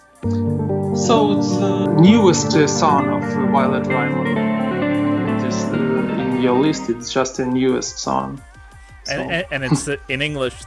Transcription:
0.24 synth keys G2, string section A#2 D3 G3 D4, clean electric guitar A#3 A#4
0.47 synth keys D3
0.59 clean electric guitar A3 A4
0.69 synth keys G3, clean electric guitar G3 G4
0.92 synth keys A#3
1.05 clean electric guitar F#3 F#4
1.15 synth keys D4, clean electric guitar D4 D5
1.38 synth keys A#3
1.50 clean electric guitar F#3 F#4
1.61 synth keys G3, clean electric guitar G3 G4
1.85 synth keys D3
2.07 synth keys G2, clean electric guitar A#3 A#4
2.30 synth keys D3
2.42 clean electric guitar A3 A4
2.53 synth keys G3, clean electric guitar G3 G4
2.76 synth keys A#3
2.88 clean electric guitar F#3 F#4
2.98 clean electric guitar D4 D5, synth keys D4
3.22 synth keys A#3, clean electric guitar A#3 A#4
3.44 synth keys G3
3.68 synth keys D3
3.90 string section A2 D3 F#3 C4, synth keys D3, clean electric guitar C4 C5
4.13 synth keys F#3
4.25 clean electric guitar A#3 A#4
4.36 synth keys A3, clean electric guitar A3 A4
4.59 synth keys C4
4.71 clean electric guitar F#3 F#4
4.82 clean electric guitar D4 D5, synth keys D4
5.05 synth keys C4
5.17 clean electric guitar F#3 F#4
5.27 synth keys A3, clean electric guitar A3 A4
5.51 synth keys F#3
5.74 string section A#2 D#3 G3 D#4, synth keys D#3, clean electric guitar A#3 A#4
5.97 synth keys G3
6.09 clean electric guitar A3 A4
6.19 clean electric guitar G3 G4, synth keys A#3
6.42 synth keys D#4
6.54 clean electric guitar D#4 D#5
6.65 clean electric guitar C4 C5, synth keys D#5
6.88 clean electric guitar A#3 A#4, synth keys D#4
7.11 synth keys A#3
7.34 synth keys G3

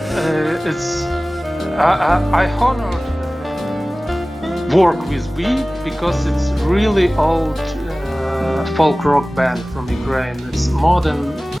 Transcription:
Already playing: grand piano D#4, tenor saxophone D#4
0.08 upright bass A#1, tenor saxophone F3 F4, grand piano G#3 C4 C#4 F4, open hi-hat
0.42 tenor saxophone F3 F4
0.60 closed hi-hat
0.76 upright bass C2
0.93 upright bass C#2
1.09 upright bass D#2, open hi-hat
1.42 tenor saxophone D#3 D#4
1.59 grand piano G3 A#3 C#4 G4, cross-stick, closed hi-hat
1.76 upright bass C#2
1.92 upright bass A#1, open hi-hat
2.06 upright bass G#1, tenor saxophone D3 D4, grand piano G3 A#3 C4 D4, open hi-hat
2.55 tenor saxophone A#2, closed hi-hat
2.61 tenor saxophone A#3
2.89 upright bass D#2, tenor saxophone C3, kick, ride
2.94 tenor saxophone C4
3.08 upright bass D#2
3.40 tenor saxophone D3
3.44 tenor saxophone D4
3.57 upright bass A2, grand piano G3 A#3 C4 D4, cross-stick, closed hi-hat
3.91 tenor saxophone D#3 D#4
4.06 upright bass D2, tenor saxophone F3 F4, open hi-hat
4.41 tenor saxophone F3 F4, grand piano F3 G#3 C4 E4
4.57 closed hi-hat
4.91 grand piano D#3 F3 B3 F4, muted upright bass stroke, open hi-hat
5.06 upright bass G1, open hi-hat
5.42 tenor saxophone D#3 D#4
5.57 cross-stick, closed hi-hat
5.74 snare
5.90 snare, open hi-hat
6.07 upright bass C2, tenor saxophone D3 D4, grand piano D#3 G3 A#3 D4, open hi-hat
6.57 tenor saxophone A#2 A#3, snare, closed hi-hat
6.91 kick, open hi-hat
7.06 upright bass G1, tenor saxophone C3 C4, open hi-hat
7.56 tenor saxophone D3 D4, cross-stick, closed hi-hat
7.90 tenor saxophone G3 G4, open hi-hat
8.05 upright bass D#2, open hi-hat
8.40 grand piano E3 G3 A#3 C#4
8.55 high tom
8.88 muted upright bass stroke, high tom
9.04 upright bass A#1, high tom
9.38 high tom
9.54 snare
9.71 upright bass C#2
9.87 upright bass A#1, grand piano G#2 F#3 A#3 B3 D#4, kick, crash
10.03 upright bass B1
10.38 ride
10.52 upright bass C#2, grand piano F#3 G#3 A#3 B3 D#4, hi-hat pedal, ride
11.02 upright bass D#2, ride
11.07 tenor saxophone B3
11.23 tenor saxophone D#4
11.37 tenor saxophone F#4, snare
11.51 upright bass C#2, hi-hat pedal, ride

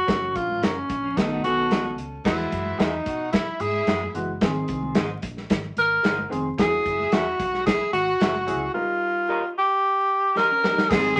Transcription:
Already playing: tenor saxophone F#4
0.07 fingered electric bass F#1, upright piano F#3 C#4 A#4, kick, snare, closed hi-hat, low conga
0.22 muted conga
0.36 fingered electric bass A#1, tenor saxophone F4, kick, closed hi-hat
0.50 high conga
0.62 fingered electric bass F#1, clean electric guitar C#4 F#4 A#4, tenor saxophone C#4, snare, closed hi-hat
0.89 fingered electric bass A#1, kick, closed hi-hat, low conga
1.04 clean electric guitar F3 C#4
1.16 fingered electric bass B1, upright piano D#3 B3 A4, clean electric guitar A3 F4, tenor saxophone D#4, kick, snare, closed hi-hat, muted conga
1.31 clean electric guitar A3 F#4
1.43 fingered electric bass B1, upright piano D#3 B3 A4, clean electric guitar B3 G#4, tenor saxophone F#4, closed hi-hat, high conga
1.58 clean electric guitar C#4 A4
1.71 clean electric guitar F#4 A4 D#5, snare, closed hi-hat
1.84 muted conga, high conga
1.98 fingered electric bass C#2, closed hi-hat
2.24 fingered electric bass E2, upright piano E3 G#3 F#4, tenor saxophone E4, kick, snare, crash, low conga
2.38 muted conga
2.52 fingered electric bass F#2, violin section E4 E5, kick, closed hi-hat
2.65 high conga
2.79 fingered electric bass E2, tenor saxophone D#4, clean electric guitar F#4 G#4 E5, snare, closed hi-hat
2.93 muted conga
3.06 fingered electric bass B2, violin section F#4 F#5, kick, closed hi-hat, low conga
3.32 tenor saxophone E4, violin section E4 E5, kick, snare, closed hi-hat
3.48 muted conga
3.59 fingered electric bass G#2, violin section E4 E5, tenor saxophone G#4, closed hi-hat, high conga
3.87 fingered electric bass F#2, clean electric guitar F#4 G#4 E5, snare, closed hi-hat
4.02 muted conga, high conga
4.14 fingered electric bass F#1, upright piano E3 G#3 F#4, closed hi-hat
4.41 fingered electric bass G#1, upright piano D#3 C4 G#4, kick, snare, closed hi-hat, low conga
4.56 muted conga
4.68 fingered electric bass C2, kick, closed hi-hat
4.83 high conga
4.95 fingered electric bass G#1, clean electric guitar G#4 C5 D#5, snare, closed hi-hat
5.22 fingered electric bass A#1, kick, closed hi-hat, low conga
5.37 snare
5.50 fingered electric bass G#1, kick, snare, closed hi-hat
5.64 muted conga
5.77 fingered electric bass G#1, tenor saxophone A#4, closed hi-hat, high conga
6.03 fingered electric bass G1, clean electric guitar G#4 C5 D#5, snare, closed hi-hat
6.18 high conga
6.30 fingered electric bass F1, upright piano D#3 C4 G#4, closed hi-hat
6.58 fingered electric bass E1, upright piano F#3 E4 G#4, tenor saxophone G#4, kick, snare, closed hi-hat, low conga
6.72 muted conga
6.85 fingered electric bass F#1, violin section E4 E5, kick, closed hi-hat
7.00 high conga
7.12 fingered electric bass E1, clean electric guitar F#4 G#4 E5, tenor saxophone F#4, snare, closed hi-hat, muted conga
7.40 fingered electric bass B1, violin section F#4 F#5, kick, closed hi-hat, low conga
7.54 snare
7.66 violin section E4 E5, tenor saxophone G#4, kick, snare, closed hi-hat
7.93 fingered electric bass G#1, violin section F#4 F#5, tenor saxophone F#4, closed hi-hat, high conga
8.20 fingered electric bass F#1, clean electric guitar F#4 G#4 E5, snare, closed hi-hat, muted conga
8.34 high conga
8.47 fingered electric bass C#2, upright piano F#3 E4 G#4, closed hi-hat
8.74 upright piano G3 D#4 A#4, tenor saxophone F4
9.29 clean electric guitar G4 A#4 D#5
9.58 tenor saxophone G4
10.36 clean electric guitar G4 A#4 D#5, tenor saxophone A#4, snare
10.51 clean electric guitar C#4 A#4
10.63 upright piano G3 D#4 A#4, clean electric guitar A#3 G4, snare
10.77 clean electric guitar G3 D#4, snare
10.90 fingered electric bass G#1, upright piano D#3 G#3 C4 G4, tenor saxophone G#4, kick, snare, crash, muted conga, low conga
10.98 upright piano G#4
11.05 muted conga
11.16 tenor saxophone G#4

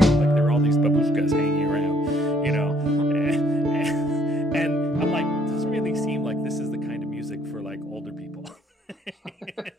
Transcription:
Already playing: fingered electric bass A1, steel-string acoustic guitar D3 D4, french horn section F4
0.01 steel-string acoustic guitar F4, snare
0.19 steel-string acoustic guitar D3
0.57 steel-string acoustic guitar D4
0.95 steel-string acoustic guitar E4
1.32 steel-string acoustic guitar A4
1.68 steel-string acoustic guitar E4
2.07 steel-string acoustic guitar D4
2.46 steel-string acoustic guitar D3
2.86 steel-string acoustic guitar D4
3.25 steel-string acoustic guitar E4
3.65 steel-string acoustic guitar A4
4.07 steel-string acoustic guitar E4
4.51 steel-string acoustic guitar D4
4.93 steel-string acoustic guitar D3 F3
4.97 steel-string acoustic guitar A3 D4 E4
5.02 steel-string acoustic guitar A4

